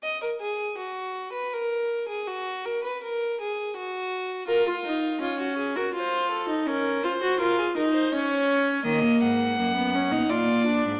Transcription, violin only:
\new Staff \with { instrumentName = "Violin" } { \time 3/4 \key bes \phrygian \tempo 4 = 82 ees''16 bes'16 aes'8 ges'8. ces''16 bes'8. aes'16 | ges'8 bes'16 ces''16 bes'8 aes'8 ges'4 | f'4 f'16 ges'16 aes'16 bes'16 c''8 a'8 | bes'8 c''8 bes'16 aes'16 bes'16 c''16 des''4 |
ees''8 ges''4. d''4 | }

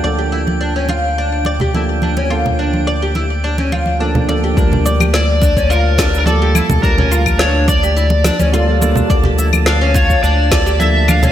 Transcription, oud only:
\new Staff \with { instrumentName = "Oud" } { \time 4/4 \key g \dorian \tempo 4 = 106 d''16 g'16 e'16 r16 d'16 cis'16 f'8 d'8 d''16 g'16 e'16 r16 d'16 cis'16 | f'8 d'8 d''16 g'16 e'16 r16 d'16 cis'16 f'8 d'8 d''16 g'16 | d'8 d''16 g'16 e'16 r16 d'16 cis'16 f'8 d'8 d''16 g'16 e'16 r16 | d'16 cis'16 f'8 d'8 d''16 g'16 e'16 r16 d'16 cis'16 f'8 d'8 |
d''16 g'16 e'16 r16 d'16 cis'16 f'8 d'8 d''16 g'16 e'16 r16 d'16 cis'16 | }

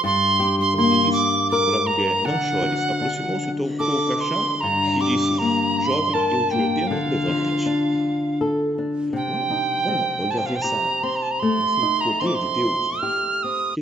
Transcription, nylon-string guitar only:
\new Staff \with { instrumentName = "Nylon-string guitar" } { \time 3/4 \key g \minor \tempo 4 = 80 g,8 g'8 bes4 bes'4 | d8 fis'8 d'4 a'4 | g,8 g'8 bes4 bes'8 bes8 | d8 f'8 d'4 a'8 d'8 |
c8 ees'8 c'4 g'8 c'8 | a8 ees'8 c'4 g'8 c'8 | }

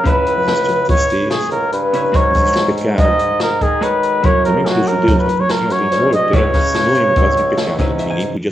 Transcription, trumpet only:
\new Staff \with { instrumentName = "Trumpet" } { \time 5/4 \key cis \dorian \tempo 4 = 144 b'2 cis''4 gis'8 ais'8 b'4 | cis''4~ cis''16 r8. dis''4 ais'8 gis'8 b'4 | cis''8 ais'8 fis'8 ais'8. b'8 cis''16 ais'8 cis''4 dis''8 | cis''1 r4 | }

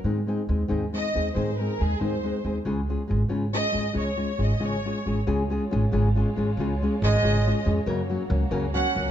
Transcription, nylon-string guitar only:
\new Staff \with { instrumentName = "Nylon-string guitar" } { \time 6/8 \key des \major \tempo 4. = 92 <aes, ees aes c' ees' aes'>8 <aes c' ees' aes'>8 <aes c' ees' aes'>8 <aes, ees aes c' ees' aes'>8 <aes c' ees' aes'>8 <aes c' ees' aes'>8 | <aes, ees aes c' ees' aes'>8 <aes c' ees' aes'>8 <aes c' ees' aes'>8 <aes, ees aes c' ees' aes'>8 <aes c' ees' aes'>8 <aes c' ees' aes'>8 | <des aes des' f' aes'>8 <aes des' f' aes'>8 <aes des' f' aes'>8 <des aes des' f' aes'>8 <aes des' f' aes'>8 <aes des' f' aes'>8 | <des aes des' f' aes'>8 <aes des' f' aes'>8 <aes des' f' aes'>8 <des aes des' f' aes'>8 <aes des' f' aes'>8 <aes des' f' aes'>8 |
<des aes des' f' aes'>8 <aes des' f' aes'>8 <aes des' f' aes'>8 <des aes des' f' aes'>8 <aes des' f' aes'>8 <aes des' f' aes'>8 | <des aes des' f' aes'>8 <aes des' f' aes'>8 <aes des' f' aes'>8 <des aes des' f' aes'>8 <aes des' f' aes'>8 <aes des' f' aes'>8 | <ges, des ges bes des' bes'>8 <ges bes des' bes'>8 <ges bes des' bes'>8 <ges, des ges bes des' bes'>8 <ges bes des' bes'>8 <ges bes des' bes'>8 | }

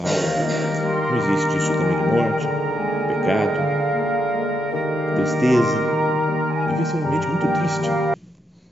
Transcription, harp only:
\new Staff \with { instrumentName = "Harp" } { \time 3/4 \key ees \major \tempo 4 = 153 ees8 g8 ees'8 bes'8 g'4 | ees8 g8 ees'4 g'8 bes'8 | d8 d'8 aes8 f'8 bes'8 f'8 | d8 d'8 aes8 f'8 bes'8 f'8 |
ees8 ees'8 g4 bes'4 | ees8 ees'8 g8 g'8 bes'8 g'8 | g,8 ees8 g4 bes'4 | }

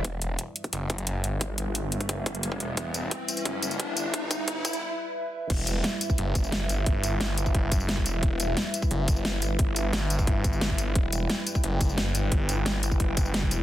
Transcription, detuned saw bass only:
\new Staff \with { instrumentName = "Detuned saw bass" } { \clef bass \time 4/4 \key e \minor \tempo 4 = 176 e,,8 e,,8 r4 fis,,4. g,,8~ | g,,2 fis,,4. e,,8 | e,,8 e,,8 r4 fis,,4. g,,8~ | g,,2 r2 |
e,,8 e,,8 r4 fis,,4. g,,8~ | g,,2 fis,,4. e,,8 | e,,8 e,,8 r4 fis,,4. g,,8~ | g,,2 g,,2 |
e,,8 e,,8 r4 fis,,4. g,,8~ | g,,2 fis,,4. e,,8 | }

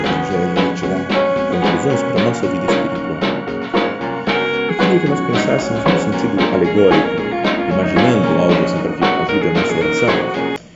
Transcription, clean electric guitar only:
\new Staff \with { instrumentName = "Clean electric guitar" } { \time 4/4 \key des \mixolydian \tempo 4 = 114 r4 <des' ges' ces''>8 r4. <des' ges' ces''>8 r8 | r4 <f' bes' des''>8 r4. <f' bes' des''>8 r8 | r4 <ges' ces'' des''>8 r4. <ges' ces'' des''>8 r8 | r4 <f' aes' des''>8 r4. <f' aes' des''>8 r8 |
r4 <ges' bes' des''>8 r4. <ges' bes' des''>8 r8 | }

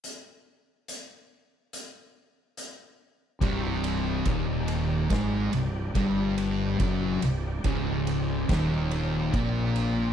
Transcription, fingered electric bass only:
\new Staff \with { instrumentName = "Fingered electric bass" } { \clef bass \time 4/4 \key c \minor \tempo 4 = 71 r1 | c,,4 ees,,4 aes,,8 c,,8 g,,4 | fis,,8 c,,8 des,,4 ees,,4 bes,,4 | }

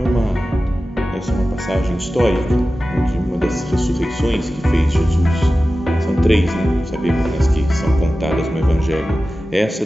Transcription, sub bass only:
\new Staff \with { instrumentName = "Sub bass" } { \clef bass \time 4/4 \key fis \phrygian \tempo 4 = 98 fis,,8. e,,8 r16 fis,,16 r16 fis,,8 r4 ais,,8 | b,,8. b,,8 r16 ais,,16 r16 b,,8 r4 d,8 | e,8. d,8 r16 e,16 r16 e,8 r4 b,,8 | cis,8. cis,8 r16 b,,16 r16 cis,8 r4. | }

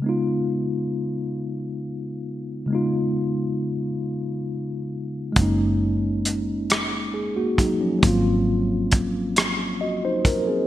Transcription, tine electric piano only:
<<
  \new Staff \with { instrumentName = "Tine electric piano" } { \time 6/8 \key cis \mixolydian \tempo 4. = 45 r2. | r2. | r2 gis'16 <ais fis'>16 <fis dis'>16 <eis cis'>16~ | <eis cis'>16 r4. r16 <fis' dis''>16 <dis' bis'>16 ais'16 <bis gis'>16 | }
  \new Staff \with { instrumentName = "Tine electric piano" } { \time 6/8 \key cis \mixolydian <cis gis b dis' eis'>2. | <cis gis b dis' eis'>2. | <gis ais cis' dis'>2 r4 | <fis ais bis eis'>2. | }
>>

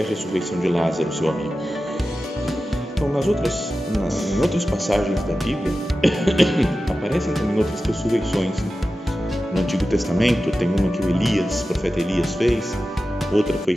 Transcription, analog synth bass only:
\new Staff \with { instrumentName = "Analog synth bass" } { \clef bass \time 4/4 \key b \minor \tempo 4 = 123 r1 | b,,16 b,,16 r16 b,,16 b,,16 r16 b,16 r16 b,,16 r16 b,,16 b,,16 a,,16 r16 b,,16 r16 | g,,16 g,,16 r16 g,,16 g,,16 r16 g,16 r16 g,,16 r16 g,,16 g,,16 fis,,16 r16 g,,16 r16 | d,16 d,16 r16 d,16 d,16 r16 d16 r16 d,16 r16 d,16 d,16 cis,16 r16 d,16 r16 |
a,,16 a,,16 r16 a,,16 a,,16 r16 a,16 r16 a,,16 r16 a,,16 a,,16 g,,16 r16 a,,16 r16 | b,,16 b,,16 r16 b,,16 b,,16 r16 b,16 r16 b,,16 r16 b,,16 b,,16 a,,16 r16 b,,16 r16 | g,,16 g,,16 r16 g,,16 g,,16 r16 g,16 r16 g,,16 r16 g,,16 g,,16 fis,,16 r16 g,,16 r16 | }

